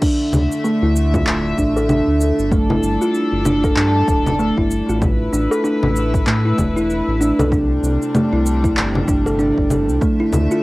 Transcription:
0.02 string section D3 A3 E5, kalimba D4, kick, crash, cabasa
0.33 analog synth bass D2, low conga, cabasa
0.52 cabasa
0.64 kalimba A3, cabasa
0.82 analog synth bass D2, kalimba E4
0.96 cabasa
1.14 kalimba F4, kick, low conga, cabasa
1.27 analog synth bass D1, clap, cabasa
1.58 analog synth bass A1, kalimba D4, kick, cabasa
1.76 kalimba A4, cabasa
1.89 kalimba D4, low conga, cabasa
2.08 analog synth bass D2
2.21 cabasa
2.39 analog synth bass G1, cabasa
2.52 string section G3 D4 A4, kalimba A3, kick, cabasa
2.70 kalimba E4, low conga
2.83 analog synth bass G1, cabasa
3.01 kalimba F4, cabasa
3.14 cabasa
3.32 analog synth bass G1
3.45 kalimba D4, low conga, cabasa
3.64 kalimba A4, kick, cabasa
3.76 analog synth bass G2, kalimba D4, clap, cabasa
4.08 analog synth bass D1, kick, cabasa
4.26 low conga, cabasa
4.39 kalimba A3, cabasa
4.58 analog synth bass G1, kalimba E4, kick
4.71 cabasa
4.89 analog synth bass A1, kalimba F4, cabasa
5.02 string section A3 E4 B4, kick, low conga, cabasa
5.33 analog synth bass A1, kalimba D4, cabasa
5.51 kalimba A4, cabasa
5.64 kalimba D4, cabasa
5.83 analog synth bass A1, low conga
5.96 cabasa
6.14 kick, cabasa
6.27 analog synth bass A2, kalimba A3, clap, cabasa
6.45 kalimba E4
6.58 analog synth bass E1, kick, low conga, cabasa
6.77 kalimba E4, cabasa
6.90 cabasa
7.08 analog synth bass A1
7.21 kalimba D4, cabasa
7.39 analog synth bass C2, kalimba A4, low conga, cabasa
7.52 string section C3 G3 D4, kalimba D4, kick, cabasa
7.83 analog synth bass C2, cabasa
8.02 cabasa
8.15 kalimba A3, low conga, cabasa
8.33 analog synth bass C2, kalimba E4
8.46 cabasa
8.64 kalimba E4, kick, cabasa
8.77 analog synth bass G1, clap, cabasa
8.95 low conga
9.08 analog synth bass G1, kalimba D4, kick, cabasa
9.26 kalimba A4, cabasa
9.39 kalimba D4, cabasa
9.58 analog synth bass G1, kick
9.70 low conga, cabasa
9.89 analog synth bass C2, cabasa
10.01 string section D3 A3 E5, kalimba A3, kick, cabasa
10.20 kalimba E4
10.32 analog synth bass D2, low conga, cabasa
10.51 kalimba F4, cabasa

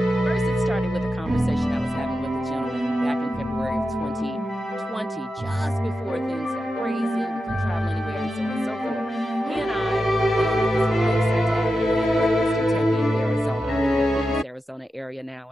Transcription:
Already playing: double bass section B1, cello section F#3, viola section A4, synth texture A4 D#5 B5, violin section B4 D#5
0.23 celesta D#6
1.26 double bass section E1, cello section B3, synth texture G4 E5 B5
1.62 celesta D5 D6
1.94 cello section C4, viola section G4, violin section B4 G5
2.64 cello section B3, viola section G4, violin section B4 G5
3.33 double bass section E1, cello section A3
3.70 celesta B5
4.02 viola section G4, violin section B4 G5
4.36 cello section G3
4.71 viola section G4, violin section B4 G5
5.39 double bass section G1, cello section A#3, synth texture G4 D5 G5
6.08 cello section C4, viola section A#4, violin section D5 G5
6.45 celesta D6
6.78 cello section A#3, viola section A#4, violin section D5 G5
7.47 double bass section G1, cello section A3, celesta G6
8.16 viola section G4, violin section D5 G5
8.50 cello section C4
8.84 cello section A#3, viola section A#4, violin section D5 G5
9.53 double bass section A1, cello section G4, synth texture A4 B4 E5, viola section A4, violin section B4 E5
10.58 celesta B6
10.91 cello section F4
11.61 cello section E4
12.98 cello section D4
13.67 double bass section C#2, cello section C#4, synth texture G#4 C#5 G#5, viola section G#4, violin section C#5 E5, celesta A#5 A#6
14.36 cello section D#4

